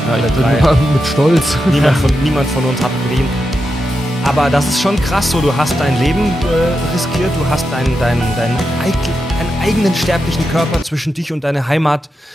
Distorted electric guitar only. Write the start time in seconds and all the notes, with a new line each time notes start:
Already playing: D3 A3 D4
0.64 D3 A3 D4
1.36 D3 A3 D4
2.08 B2 F#3 B3
2.80 B2 F#3 B3
3.52 B2 F#3 B3
4.23 B2 F#3 B3
4.96 E2 B2 E3
5.69 E2 B2 E3
6.40 E2 B2 E3
7.13 E2 B2 E3
7.85 E2 B2 E3
8.57 E2 B2 E3
9.29 E2 B2 E3
10.02 E2 B2 E3
10.74 D3 A3 D4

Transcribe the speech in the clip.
Ja, alle ich bin drei. mit Stolz. Niemand von, niemand von uns hat gedient. Aber das ist schon krass so. Du hast dein Leben äh, riskiert, du hast deinen dein, dein, deinen eigenen sterblichen Körper zwischen dich und deine Heimat